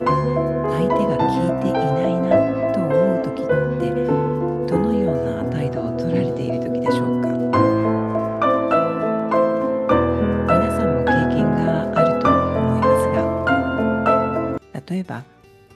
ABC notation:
X:1
M:4/4
L:1/16
Q:1/4=102
K:Am
V:1 name="Upright piano"
c'6 b2 a4 g4 | e4 c4 B4 A4 | ^G12 [Bb]4 | [cc']6 [dd']2 [ee']4 [cc']4 |
[dd']4 [ee']4 [^g^g']4 z2 [ee']2 | [dd']4 [cc']4 [ff']4 [ee']4 |]
V:2 name="Upright piano"
D,, B, E B, ^G B, E B, C,, C E C A C E C | A,,, C E C A C E C D,, B, F B, D, B, F B, | E,, B, E B, B,, B, E B, B,, B, E B, B,, B, E B, | [A,,,A,,]2 A,2 E2 C2 E,2 A,2 E2 C2 |
[E,,,E,,]2 ^G,2 E2 B,2 B,,2 G,2 E2 B,2 | [F,,,F,,]2 A,2 A2 E2 C,2 A,2 A2 E2 |]